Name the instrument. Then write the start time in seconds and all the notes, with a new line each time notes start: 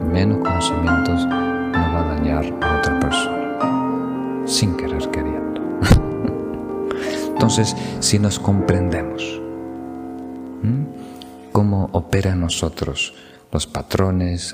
grand piano
Already playing: F1 F2 E3 C4 D4 A4 G5 D6 G6
0.10 A4
0.29 C4
0.45 A4 E5 A#5 E6
0.70 D4
0.87 F1 F2 F5 C6 F6
1.10 C4
1.31 A4 G5 D6 G6
1.54 C4
1.74 A4 A5 E6 A6
1.99 D4
2.19 C4
2.41 F3
2.62 A4 G5 D6 G6
2.88 C4
3.11 A4 F5 C6 F6
3.36 D4
3.60 F1 F2 D#5 A#5 D#6
3.89 A#3
4.15 G4
4.45 A#3
4.73 G4
5.01 D#4
5.33 A#3
5.62 F3
5.96 G4
6.31 A#3
6.69 G4
7.06 D#4
7.36 F1 C2 A5
8.59 E4 A4
8.63 C5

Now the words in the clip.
menos conocimientos, no va a dañar a otra persona, sin querer queriendo. Entonces, si nos comprendemos cómo opera en nosotros los patrones,